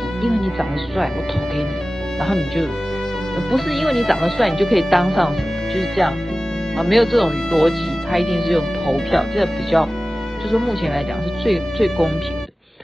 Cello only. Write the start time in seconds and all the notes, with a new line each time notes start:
0.03 F#3
0.45 E3
0.91 D3
1.35 E3
1.81 F#3
2.70 G3
3.15 F#3
3.59 E3
4.03 D3
4.49 F#3
5.38 E3
6.29 A3
7.21 G3
8.09 F#3
8.99 E3
9.90 D3
10.37 E3
10.82 F#3